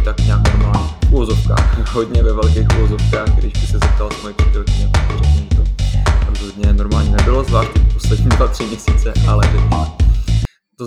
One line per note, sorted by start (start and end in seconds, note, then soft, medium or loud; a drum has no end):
0.05 closed hi-hat soft
0.18 0.75 A1 medium
0.18 open hi-hat loud
0.33 closed hi-hat soft
0.46 kick loud
0.46 clap loud
0.46 closed hi-hat medium
0.61 cross-stick medium
0.61 closed hi-hat soft
0.74 0.84 D#2 medium
0.74 open hi-hat loud
0.89 closed hi-hat soft
1.02 1.12 A1 medium
1.02 kick loud
1.02 closed hi-hat medium
1.16 closed hi-hat soft
1.30 1.39 A1 medium
1.30 open hi-hat loud
1.45 1.53 A1 medium
1.45 closed hi-hat soft
1.58 kick loud
1.58 clap loud
1.58 closed hi-hat medium
1.73 kick medium
1.73 closed hi-hat soft
1.86 open hi-hat loud
2.01 closed hi-hat soft
2.15 kick loud
2.15 closed hi-hat medium
2.29 closed hi-hat soft
2.43 2.52 D#2 medium
2.43 open hi-hat loud
2.57 2.91 A1 medium
2.57 closed hi-hat soft
2.71 kick loud
2.71 clap loud
2.71 closed hi-hat medium
2.85 closed hi-hat soft
2.99 3.08 A1 medium
2.99 open hi-hat loud
3.13 cross-stick medium
3.13 closed hi-hat soft
3.27 3.36 G1 medium
3.27 kick loud
3.27 closed hi-hat medium
3.41 closed hi-hat soft
3.55 3.64 G1 medium
3.55 open hi-hat loud
3.69 3.78 G1 medium
3.69 closed hi-hat soft
3.82 kick loud
3.82 clap loud
3.82 closed hi-hat medium
3.97 closed hi-hat soft
4.11 cross-stick medium
4.11 open hi-hat loud
4.25 closed hi-hat soft
4.39 kick loud
4.39 cross-stick medium
4.39 closed hi-hat medium
4.54 closed hi-hat soft
4.67 5.23 G1 medium
4.67 open hi-hat loud
4.82 closed hi-hat soft
4.95 kick loud
4.95 clap loud
4.95 closed hi-hat medium
5.10 cross-stick medium
5.10 closed hi-hat soft
5.23 5.32 D2 medium
5.23 open hi-hat loud
5.38 closed hi-hat soft
5.51 5.60 G1 medium
5.51 kick loud
5.51 closed hi-hat medium
5.66 closed hi-hat soft
5.79 5.88 G1 medium
5.79 open hi-hat medium
5.94 6.02 G1 medium
5.94 closed hi-hat soft
6.07 kick loud
6.07 clap loud
6.07 closed hi-hat medium
6.22 kick medium
6.22 closed hi-hat soft
6.35 open hi-hat loud
6.50 closed hi-hat soft
6.63 kick loud
6.63 closed hi-hat medium
6.78 closed hi-hat soft
6.91 7.00 D2 medium
6.91 open hi-hat loud
7.06 7.39 G1 medium
7.06 closed hi-hat soft
7.19 kick loud
7.19 clap loud
7.19 closed hi-hat medium
7.34 closed hi-hat soft
7.48 7.57 A1 medium
7.48 open hi-hat loud
7.62 cross-stick medium
7.62 closed hi-hat soft
7.76 7.85 A1 loud
7.76 kick loud
7.76 closed hi-hat medium
7.90 closed hi-hat soft
8.04 8.13 A1 medium
8.04 open hi-hat loud
8.18 8.27 A1 medium
8.18 closed hi-hat soft
8.31 kick loud
8.31 clap loud
8.31 closed hi-hat medium
8.46 closed hi-hat soft
8.60 cross-stick medium
8.60 open hi-hat loud
8.74 closed hi-hat soft
8.88 kick loud
8.88 cross-stick medium
8.88 closed hi-hat loud
9.02 closed hi-hat soft
9.15 9.72 A1 medium
9.15 open hi-hat medium
9.30 closed hi-hat soft
9.43 kick loud
9.43 clap loud
9.43 closed hi-hat medium
9.58 cross-stick medium
9.58 closed hi-hat soft
9.72 9.81 D#2 medium
9.72 open hi-hat loud
9.86 closed hi-hat soft
10.00 10.09 A1 medium
10.00 kick loud
10.00 closed hi-hat loud
10.14 closed hi-hat soft
10.28 10.37 A1 medium
10.28 open hi-hat medium